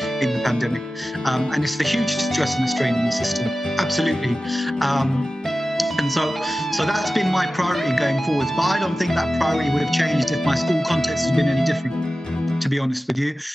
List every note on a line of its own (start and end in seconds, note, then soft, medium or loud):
0.00 0.36 D3 medium
0.00 0.35 A3 medium
0.00 0.34 E4 medium
0.00 0.34 A4 medium
0.00 0.25 D5 medium
0.25 0.44 C#5 medium
0.35 0.44 A3 medium
0.35 0.45 E4 medium
0.35 0.45 A4 medium
0.45 0.69 D3 medium
0.45 0.69 A3 medium
0.45 0.70 E4 loud
0.45 0.70 A4 loud
0.70 1.05 D3 medium
0.70 1.03 A3 medium
0.70 1.03 E4 medium
0.70 1.01 A4 medium
1.02 1.14 A3 soft
1.02 1.15 E4 medium
1.02 1.15 A4 medium
1.14 1.35 D3 medium
1.14 1.35 A3 medium
1.14 1.36 E4 medium
1.14 1.37 A4 medium
1.36 1.49 D3 medium
1.36 1.49 A3 medium
1.36 1.49 E4 medium
1.36 1.47 A4 medium
1.48 1.59 A3 medium
1.48 1.60 E4 medium
1.48 1.61 A4 medium
1.59 1.82 D3 medium
1.59 1.84 A3 medium
1.59 1.84 E4 medium
1.59 1.84 A4 medium
1.83 2.18 G2 medium
1.83 2.18 D3 medium
1.83 2.18 G3 medium
1.83 2.18 B3 medium
1.83 2.17 D4 medium
1.83 2.16 G4 medium
1.83 2.31 D5 loud
2.17 2.28 G3 medium
2.17 2.30 B3 medium
2.17 2.30 D4 medium
2.17 2.29 G4 medium
2.29 2.52 G2 medium
2.29 2.52 D3 medium
2.29 2.50 G3 medium
2.29 2.51 B3 medium
2.29 2.52 D4 medium
2.29 2.52 G4 medium
2.29 2.77 F#5 loud
2.51 2.63 G3 medium
2.51 2.64 B3 medium
2.51 2.63 D4 medium
2.51 2.62 G4 medium
2.63 2.86 G3 soft
2.63 2.86 B3 soft
2.63 2.85 D4 soft
2.63 2.84 G4 medium
2.78 3.23 E5 loud
2.85 2.93 G3 soft
2.85 2.95 B3 medium
2.85 2.95 D4 medium
2.85 2.96 G4 medium
2.94 3.07 G3 medium
2.94 3.07 B3 medium
2.94 3.06 D4 medium
2.94 3.05 G4 medium
3.06 3.18 G3 soft
3.06 3.19 B3 medium
3.06 3.19 D4 medium
3.06 3.19 G4 medium
3.18 3.30 G2 medium
3.18 3.31 D3 medium
3.18 3.31 G3 medium
3.18 3.32 B3 medium
3.18 3.31 D4 medium
3.18 3.29 G4 medium
3.24 3.43 D5 medium
3.30 3.41 G3 soft
3.30 3.42 B3 soft
3.30 3.43 D4 medium
3.30 3.42 G4 medium
3.42 3.64 G3 medium
3.42 3.63 B3 medium
3.42 3.65 D4 medium
3.42 3.64 G4 medium
3.47 4.09 D5 medium
3.63 3.98 G2 medium
3.63 3.99 D3 medium
3.63 3.99 G3 medium
3.63 3.99 B3 medium
3.63 3.99 D4 medium
3.63 3.98 G4 medium
3.99 4.10 G3 soft
3.99 4.12 B3 medium
3.99 4.11 D4 medium
3.99 4.10 G4 medium
4.11 4.33 G2 medium
4.11 4.33 D3 medium
4.11 4.31 G3 loud
4.11 4.32 B3 medium
4.11 4.33 D4 loud
4.11 4.33 G4 loud
4.32 4.44 G3 medium
4.32 4.43 B3 medium
4.32 4.43 D4 medium
4.32 4.41 G4 medium
4.42 4.67 G3 soft
4.42 4.66 B3 medium
4.42 4.66 D4 soft
4.42 4.65 G4 medium
4.66 4.76 G3 medium
4.66 4.77 B3 medium
4.66 4.78 D4 medium
4.66 4.78 G4 medium
4.77 4.89 G3 medium
4.77 4.89 B3 medium
4.77 4.88 D4 medium
4.77 4.87 G4 medium
4.88 4.99 G3 soft
4.88 4.99 B3 medium
4.88 5.00 D4 medium
4.88 5.00 G4 medium
4.99 5.12 G2 medium
4.99 5.12 D3 medium
4.99 5.12 G3 medium
4.99 5.11 B3 medium
4.99 5.11 D4 medium
4.99 5.09 G4 medium
5.11 5.20 G3 soft
5.11 5.21 B3 medium
5.11 5.23 D4 medium
5.11 5.23 G4 medium
5.22 5.43 G3 medium
5.22 5.44 B3 medium
5.22 5.44 D4 medium
5.22 5.45 G4 medium
5.44 5.79 D3 medium
5.44 5.79 A3 medium
5.44 5.78 D4 medium
5.44 5.76 E4 medium
5.44 5.88 E5 loud
5.78 5.90 A3 medium
5.78 5.90 D4 medium
5.78 5.90 E4 medium
5.90 6.11 D3 medium
5.90 6.12 A3 medium
5.90 6.13 D4 medium
5.90 6.14 E4 medium
5.90 6.38 B5 loud
6.12 6.24 D3 medium
6.12 6.25 A3 medium
6.12 6.24 D4 medium
6.12 6.23 E4 medium
6.24 6.48 A3 soft
6.24 6.47 D4 medium
6.24 6.46 E4 medium
6.37 6.82 A5 loud
6.47 6.58 A3 soft
6.47 6.58 D4 soft
6.47 6.59 E4 medium
6.58 6.70 D3 medium
6.58 6.71 A3 medium
6.58 6.71 D4 medium
6.58 6.69 E4 medium
6.70 6.82 A3 soft
6.70 6.82 D4 soft
6.70 6.82 E4 medium
6.82 6.93 D3 medium
6.82 6.94 A3 medium
6.82 6.94 D4 medium
6.82 6.93 E4 medium
6.82 7.03 G#5 medium
6.94 7.04 A3 soft
6.94 7.04 D4 soft
6.94 7.05 E4 medium
7.04 7.25 D3 medium
7.04 7.25 A3 medium
7.04 7.27 D4 medium
7.04 7.27 E4 medium
7.04 7.47 F#5 medium
7.26 7.61 D3 medium
7.26 7.60 A3 medium
7.26 7.60 D4 medium
7.26 7.58 E4 medium
7.59 7.70 A3 soft
7.59 7.71 D4 medium
7.59 7.72 E4 medium
7.71 7.92 D3 medium
7.71 7.94 A3 medium
7.71 7.95 D4 loud
7.71 7.96 E4 medium
7.71 8.20 E5 medium
7.94 8.06 D3 medium
7.94 8.07 A3 medium
7.94 8.05 D4 medium
7.94 8.04 E4 medium
8.05 8.29 A3 soft
8.05 8.28 D4 soft
8.05 8.26 E4 medium
8.18 8.41 G#5 loud
8.27 8.40 A3 soft
8.27 8.40 D4 soft
8.27 8.39 E4 medium
8.40 8.51 D3 medium
8.40 8.52 A3 medium
8.40 8.52 D4 medium
8.40 8.50 E4 medium
8.40 8.83 A5 loud
8.51 8.62 A3 soft
8.51 8.62 D4 medium
8.51 8.63 E4 medium
8.62 8.74 D3 medium
8.62 8.75 A3 medium
8.62 8.73 D4 medium
8.62 8.73 E4 medium
8.74 8.84 A3 soft
8.74 8.84 D4 soft
8.74 8.85 E4 medium
8.83 9.07 D3 medium
8.83 9.07 A3 medium
8.83 9.08 D4 medium
8.83 9.07 E4 medium
9.07 9.42 E2 medium
9.07 9.42 B2 medium
9.07 9.42 E3 medium
9.07 9.41 G#3 medium
9.07 9.40 B3 medium
9.07 9.38 E4 medium
9.07 9.52 E5 loud
9.40 9.49 E3 medium
9.40 9.50 G#3 medium
9.40 9.50 B3 medium
9.40 9.50 E4 medium
9.50 9.75 E2 medium
9.50 9.75 B2 medium
9.50 9.71 E3 medium
9.50 9.72 G#3 medium
9.50 9.73 B3 medium
9.50 9.73 E4 loud
9.54 9.96 F#5 loud
9.73 9.86 E3 medium
9.73 9.85 G#3 medium
9.73 9.84 B3 medium
9.73 9.83 E4 medium
9.84 10.09 E3 soft
9.84 10.08 G#3 soft
9.84 10.08 B3 medium
9.84 10.07 E4 medium
10.01 10.21 E5 loud
10.08 10.18 E3 soft
10.08 10.19 G#3 soft
10.08 10.20 B3 medium
10.08 10.21 E4 medium
10.19 10.32 E3 medium
10.19 10.31 G#3 medium
10.19 10.30 B3 medium
10.19 10.30 E4 medium
10.19 10.44 D5 medium
10.31 10.43 E3 soft
10.31 10.43 G#3 soft
10.31 10.43 B3 medium
10.31 10.43 E4 medium
10.42 10.55 E2 medium
10.42 10.55 B2 medium
10.42 10.55 E3 medium
10.42 10.55 G#3 medium
10.42 10.54 B3 medium
10.42 10.53 E4 medium
10.42 10.66 E5 medium
10.54 10.65 E3 soft
10.54 10.66 G#3 medium
10.54 10.67 B3 medium
10.54 10.66 E4 medium
10.67 10.90 E3 medium
10.67 10.90 G#3 medium
10.67 10.91 B3 medium
10.67 10.91 E4 medium
10.67 10.88 E5 medium
10.89 11.24 E2 medium
10.89 11.24 B2 medium
10.89 11.25 E3 medium
10.89 11.24 G#3 medium
10.89 11.23 B3 medium
10.89 11.21 E4 medium
10.89 11.77 E5 medium
11.23 11.33 E3 medium
11.23 11.33 G#3 soft
11.23 11.33 B3 medium
11.23 11.34 E4 medium
11.33 11.57 E2 medium
11.33 11.57 B2 medium
11.33 11.55 E3 medium
11.33 11.56 G#3 medium
11.33 11.57 B3 medium
11.33 11.58 E4 medium
11.56 11.91 E3 medium
11.56 11.92 G#3 medium
11.56 11.90 B3 medium
11.56 11.89 E4 medium
11.90 12.01 E3 soft
11.90 12.01 G#3 medium
11.90 12.02 B3 medium
11.90 12.03 E4 medium
12.02 12.25 E3 medium
12.02 12.25 G#3 medium
12.02 12.25 B3 medium
12.02 12.25 E4 medium
12.24 12.37 E2 medium
12.24 12.37 B2 medium
12.24 12.37 E3 medium
12.24 12.36 G#3 medium
12.24 12.35 B3 medium
12.24 12.33 E4 loud
12.35 12.46 E3 medium
12.35 12.48 G#3 medium
12.35 12.49 B3 medium
12.35 12.48 E4 medium
12.47 12.67 E3 medium
12.47 12.67 G#3 medium
12.47 12.67 B3 medium
12.47 12.67 E4 medium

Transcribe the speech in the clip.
in the pandemic, um, and it's a huge stress and a strain in the system. Absolutely. Um, and so so that's been my priority going forwards but i don't think that priority would have changed if my school context had been any different to be honest with you.